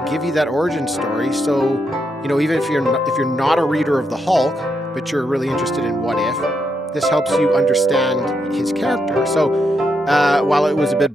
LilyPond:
<<
  \new Staff \with { instrumentName = "Lute" } { \time 6/8 \key a \dorian \tempo 4. = 66 <fis' a'>4 <b d'>8 <c' e'>4 <e' g'>8 | <e' a'>4 <g' b'>8 <a' c''>4 <aes' b'>8~ | <aes' b'>4 <c' e'>8 r4. | \key g \mixolydian <f' a'>4 <a' c''>8 <a' d''>4 <c'' e''>8 |
<b' d''>4 <a' c''>8 <b d'>4 <d' f'>8 | <e' g'>4 <f' a'>8 <g' b'>4 <b d'>8 | }
  \new Staff \with { instrumentName = "Lute" } { \clef bass \time 6/8 \key a \dorian <fis, c' d'>4. <g, b d'>4. | <a, e c'>4. <a, e c'>4. | <gis, e d'>4. <a, e c'>4. | \key g \mixolydian <f, d c'>4. <fis, a c'>4. |
<g, g b>4. <f, g>4. | <e, g c'>4. <g, f g>4. | }
>>